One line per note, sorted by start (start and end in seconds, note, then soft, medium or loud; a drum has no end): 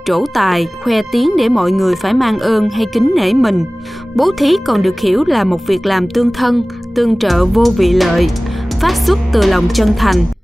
0.00 10.33 F3 medium
0.00 10.33 A#3 medium
0.00 10.33 A#4 medium
0.00 6.59 C5 medium
0.00 2.30 F5 medium
0.52 cross-stick medium
1.93 cross-stick medium
2.18 7.30 D#5 medium
4.75 cross-stick medium
7.30 7.39 A#1 loud
7.30 kick loud
7.30 closed hi-hat medium
7.30 impact medium
7.64 10.33 F5 medium
7.64 closed hi-hat medium
7.83 kick medium
8.01 snare loud
8.01 closed hi-hat medium
8.18 8.90 C2 medium
8.18 kick loud
8.29 closed hi-hat soft
8.36 closed hi-hat medium
8.46 cross-stick soft
8.71 kick loud
8.71 closed hi-hat medium
8.89 9.43 C#2 medium
8.89 snare medium
9.07 closed hi-hat medium
9.42 9.61 F1 medium
9.42 snare loud
9.42 closed hi-hat medium
9.60 10.11 A#1 medium
9.70 cross-stick medium
9.70 closed hi-hat soft
9.77 closed hi-hat medium
9.87 kick loud
10.05 cross-stick soft
10.12 10.22 A#1 loud
10.12 kick loud
10.12 closed hi-hat medium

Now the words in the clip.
trổ tài, khoe tiếng để mọi người phải mang ơn hay kính nể mình. Bố thí còn được hiểu là một việc làm tương thân, tương trợ vô vị lợi, phát xuất từ lòng chân thành,